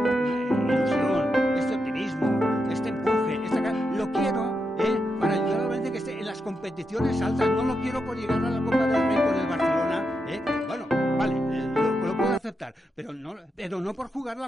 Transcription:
grand piano
0.05 B3 B4
0.50 A2 G3 C4
0.69 C4 C5
0.91 D4 D5
1.34 C4 C5
2.22 A2 G3 C4
2.41 A3 A4
3.07 A3 A4
3.51 F3 A3 C4
4.15 G3 G4
4.79 A3 A4
5.23 E3 G3 D4 G4
6.99 F2 C3 A3
7.41 A3 A4
8.29 F2 C3 A3 A4
8.72 C4 C5
8.94 E4 E5
9.16 D4 D5
9.60 E4 E5
10.47 D4 D5
10.91 C3 E3 G3 C4 C5
11.76 A3 A4
12.19 G3 G4

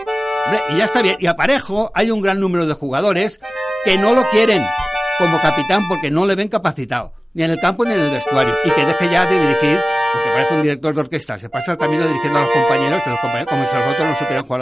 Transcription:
bandoneon
0.07 A4 D5 F#5
3.15 F5
3.43 C5 D#5 G5
3.56 A5
3.84 G5
3.91 A5
3.96 G5
4.24 A#5
4.51 D5 F#5 A5
4.78 C6
4.93 F#5 A5 D6
7.56 F5
7.85 D5 G5
7.98 A5
8.26 A4 D5 F#5
8.68 A#4 D5 G5
11.53 F5
11.80 F4 A#4 D5
12.34 D5 F5 A#5
12.41 C6
12.50 A#5
12.90 D5 F5 A5
13.47 B4 D5 G5
14.02 D5 F5 A5

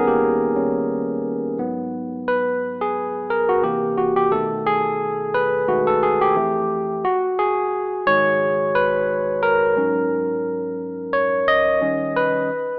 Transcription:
tine electric piano
Already playing: D#3 G3 B3 C#4 G#4 A#4
0.07 A#3 G4
0.56 D#3 G3 C#4
1.58 G#2 F#3 B3
2.28 B4
2.81 G#4
3.30 A#4
3.49 F#4
3.62 C3 E3 A#3 G4
3.98 F#4
4.16 G4
4.31 B2 D#3 A3 A4
4.66 G#4
5.34 B4
5.68 D#3 G#3 A3 F#4
5.87 A4
6.03 G#4
6.21 G4
6.35 F2 E3 A3
7.05 F#4
7.39 G#4
8.06 G#2 D#3 G#3 C#5
8.75 B4
9.43 A#4
9.76 G#2 F#3 C#4
11.13 C#5
11.48 D#5
11.81 D#3 G3 C#4
12.16 B4

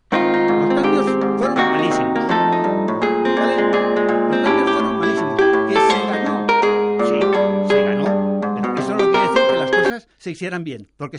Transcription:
hollow-body jazz guitar
0.12 G#2 D#3 C4 D#4 F4
0.34 D#4
0.48 G#2
0.70 C4
0.83 G#2 G4
1.07 C4
1.21 G#2
1.43 A#2
1.56 C3 D#3 A#3 D#4 F#4
1.79 D#4
1.91 C3
2.16 A#3
2.29 F2 F3 A3 D#4 A4
2.53 D#4
2.64 G2
2.88 A2
3.02 A#2 G#4
3.25 C4
3.37 A#2
3.58 G#3
3.73 A#2 G#4
3.96 G#3
4.09 A#2
4.33 C4
4.45 A2 C#4 E4 G4
4.67 G4
4.80 A2
5.03 E4
5.17 A2
5.39 E4 G4
5.53 A2
5.76 G4 A4
5.89 G#2 C5
6.13 D#4
6.26 G#2
6.49 A#4
6.62 G#2 G#4
6.99 A#2
7.21 G#2 G4
7.33 G2 G#4
7.70 G2 G#4
8.06 G2
8.42 G#2
8.64 B2
8.77 C3
8.99 G4
9.14 C3 A#4
9.36 C5
9.49 C3
9.73 G#4
9.85 C#3 G4

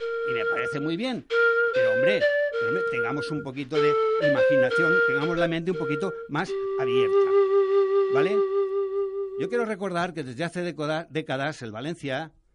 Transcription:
pan flute
0.00 A#4
1.31 A#4
1.74 C5
2.20 D5
2.53 A#4
3.75 A4
4.22 D5
4.36 C5
4.70 A#4
5.21 A#4
5.37 C5
5.73 A#4
6.47 G4

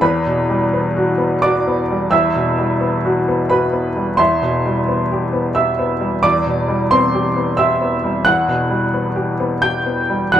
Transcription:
upright piano
0.01 E2 B4 B5
0.27 B2
0.49 G3
0.74 B3
0.96 F#4
1.18 B3
1.42 F#4 D5 D6
1.67 B3
1.90 G3
2.11 E2 E5 E6
2.36 B2
2.58 G3
2.81 B3
3.05 F#4
3.28 B3
3.49 F#4 B4 B5
3.73 B3
3.96 G3
4.17 E2 E5 C6
4.42 B2
4.66 G3
4.88 B3
5.12 G4
5.33 B3
5.55 G4 E5 E6
5.79 B3
6.01 G3
6.23 E2 D5 D6
6.46 B2
6.68 G3
6.91 B3 C4 C6
7.14 G4
7.36 B3
7.57 G4 E5 E6
7.81 B3
8.04 G3
8.25 E2 F#5 F#6
8.48 B2
8.70 G3
8.94 B3
9.16 G4
9.40 B3
9.62 G4 G5 G6
9.86 B3
10.10 G3
10.32 E2 F#5 F#6

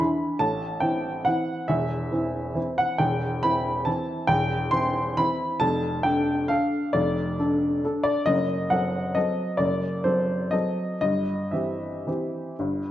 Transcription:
upright piano
Already playing: B5
0.00 E3 D4 E4
0.39 A1 A2 A5
0.80 E3 C4 E4 G5
1.25 E3 C4 E4 F#5
1.68 E1 E2 E5
2.12 E3 C4 E4
2.54 E3 C4 E4
2.78 F#5
2.98 E1 E2 G5
3.43 E3 C4 E4 B5
3.85 E3 C4 E4 A5
4.27 E1 E2 G5
4.71 E3 C4 E4 C6
5.17 E3 C4 E4 B5
5.60 F1 F2 A5
6.03 D3 D4 A4 G5
6.48 D3 D4 A4 F5
6.93 F1 F2 D5
7.39 D3 D4 A4
7.84 D3 D4 A4
8.03 D5
8.26 F#1 F#2 D#5
8.70 F#3 C4 A4 F#5
9.15 F#3 C4 A4 D#5
9.57 F#1 F#2 D5
10.04 F#3 C4 A4 C5
10.51 F#3 C4 A4 D#5
11.01 G1 G2 D#5
11.51 E3 C4 G4 E5
12.07 E3 C4 G4
12.59 G1 G2

